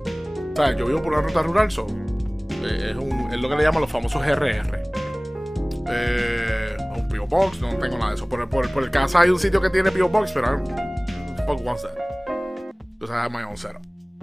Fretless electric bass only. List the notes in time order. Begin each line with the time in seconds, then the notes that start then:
0.05 E2
0.66 D#2
1.28 F2
1.89 G2
2.50 D#2
3.11 G#1
3.72 A#1
4.34 F2
4.95 D2
5.56 C#2
6.18 G#1
6.79 C2
7.40 E2
7.71 D#2
8.63 D#2
9.14 muted fretless electric bass stroke
9.24 F2
9.85 E2
10.46 D#2
11.08 F2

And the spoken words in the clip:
O sea, yo vivo por una ruta rural, so, eh, es, un, es lo que le llaman los famosos RR. Eh, un P.O. Box, no tengo nada de eso. Por, por, por, el casa hay un sitio que tiene P.O. Box, pero fuck wants that. Entonces, my own setup.